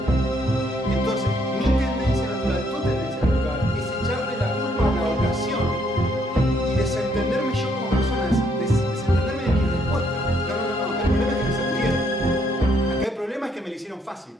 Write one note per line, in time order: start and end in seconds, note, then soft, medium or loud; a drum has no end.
0.00 3.19 C3 medium
0.00 3.19 C4 medium
0.00 3.19 C5 medium
0.06 0.16 C2 medium
0.06 0.17 C2 medium
0.06 3.19 G3 medium
0.06 0.44 C4 medium
0.06 3.22 G4 medium
0.06 3.24 G4 medium
0.06 3.18 E5 medium
0.06 0.85 E6 medium
0.06 taiko medium
0.11 3.24 G5 medium
0.45 0.54 C2 soft
0.45 0.57 C2 medium
0.45 0.54 C4 soft
0.45 0.53 G4 soft
0.45 taiko low-mid soft
0.84 0.94 C2 soft
0.84 0.92 C4 soft
0.84 0.92 E4 medium
0.84 1.63 C6 medium
0.88 0.96 C2 soft
1.26 taiko low-mid soft
1.64 1.73 C2 medium
1.64 1.75 C2 medium
1.64 2.01 C4 medium
1.64 2.05 A#5 medium
1.64 taiko medium
2.05 2.13 C2 soft
2.05 2.14 C2 soft
2.05 2.14 C4 soft
2.05 2.13 G4 medium
2.05 3.23 E6 medium
2.05 taiko low-mid soft
2.44 2.52 C2 medium
2.44 2.55 C2 medium
2.44 2.52 C4 soft
2.44 2.52 E4 medium
2.84 2.92 C2 medium
2.84 2.92 C4 medium
2.84 2.92 G4 medium
2.84 taiko low-mid soft
3.22 3.31 F1 medium
3.22 3.30 F2 medium
3.22 9.45 C3 medium
3.22 3.59 G#3 medium
3.22 6.21 G#3 medium
3.22 9.44 C4 medium
3.22 3.60 C4 medium
3.22 9.30 C4 medium
3.22 6.36 G#4 medium
3.22 6.33 G#4 medium
3.22 9.44 C5 medium
3.22 9.45 C5 medium
3.22 9.30 C5 medium
3.22 6.36 F5 medium
3.22 4.77 F6 loud
3.22 taiko medium
3.62 3.71 F1 medium
3.62 3.70 F2 soft
3.62 3.70 C4 soft
3.62 3.71 F4 soft
3.62 taiko low-mid soft
4.00 4.10 F1 soft
4.00 4.08 F2 soft
4.00 4.10 C4 soft
4.40 taiko low-mid soft
4.79 4.88 F1 medium
4.79 4.87 F2 medium
4.79 5.16 G#3 medium
4.79 5.16 C4 medium
4.79 6.36 C6 loud
4.79 taiko medium
5.19 5.28 F1 soft
5.19 5.27 F2 soft
5.19 5.27 C4 medium
5.19 5.27 F4 soft
5.19 taiko low-mid soft
5.57 5.67 F1 medium
5.57 5.67 F2 medium
5.57 5.66 C4 medium
5.97 6.06 F1 medium
5.97 6.06 F2 medium
5.97 6.05 C4 medium
5.97 6.05 F4 medium
5.97 taiko low-mid soft
6.35 6.44 C2 medium
6.35 6.45 C2 medium
6.35 7.50 C3 medium
6.35 9.45 G3 medium
6.35 6.72 C4 medium
6.35 9.48 G4 medium
6.35 9.49 G4 medium
6.35 9.50 G5 medium
6.35 7.14 E6 loud
6.35 taiko medium
6.74 6.83 C2 medium
6.74 6.82 C4 soft
6.74 6.83 G4 medium
6.74 taiko low-mid soft
7.13 7.23 C2 soft
7.13 7.23 C2 medium
7.13 7.22 C4 medium
7.13 7.22 E4 medium
7.13 7.90 C6 medium
7.54 taiko low-mid soft
7.91 8.00 C2 medium
7.91 8.01 C2 medium
7.91 8.28 C4 medium
7.91 8.31 G6 medium
7.91 taiko medium
8.30 8.39 C2 medium
8.30 8.40 C2 medium
8.30 8.39 C4 medium
8.30 8.38 G4 medium
8.30 taiko high medium
8.68 8.78 C2 medium
8.68 8.79 C2 medium
8.68 8.77 C4 medium
8.68 8.77 E4 medium
8.68 9.06 E6 medium
8.68 taiko low-mid medium
9.08 9.16 C2 medium
9.08 9.19 C2 medium
9.08 9.16 C4 medium
9.08 9.16 G4 medium
9.08 9.28 F6 medium
9.08 taiko low medium
9.29 9.49 E6 medium
9.47 9.56 F1 medium
9.47 10.61 F2 medium
9.47 9.57 F2 medium
9.47 13.04 C3 medium
9.47 9.85 G#3 medium
9.47 12.58 G#3 medium
9.47 13.04 C4 medium
9.47 9.85 C4 medium
9.47 13.04 C4 medium
9.47 12.58 G#4 medium
9.47 12.62 G#4 medium
9.47 13.04 C5 medium
9.47 12.62 F5 medium
9.47 11.04 F6 loud
9.47 taiko medium
9.51 13.04 C5 medium
9.87 9.95 F1 medium
9.87 9.96 F2 medium
9.87 9.95 C4 medium
9.87 9.95 F4 medium
10.26 10.34 F1 medium
10.26 10.35 F2 medium
10.26 10.36 C4 medium
11.05 11.13 F1 medium
11.05 11.14 F2 medium
11.05 11.42 G#3 medium
11.05 11.41 C4 medium
11.05 12.62 G#6 loud
11.05 taiko medium
11.44 11.52 F1 medium
11.44 11.53 F2 medium
11.44 11.54 C4 medium
11.44 11.54 F4 medium
11.84 11.92 F1 medium
11.84 11.92 F2 medium
11.84 11.93 C4 medium
12.23 12.31 F1 medium
12.23 12.31 F2 medium
12.23 12.31 C4 medium
12.23 12.31 F4 medium
12.61 12.70 C2 medium
12.61 13.04 C3 medium
12.61 13.04 E3 medium
12.61 12.98 G3 medium
12.61 12.98 C4 medium
12.61 13.04 G4 medium
12.61 13.04 E5 medium
12.61 13.04 G6 loud
12.61 taiko medium
13.01 13.04 C2 medium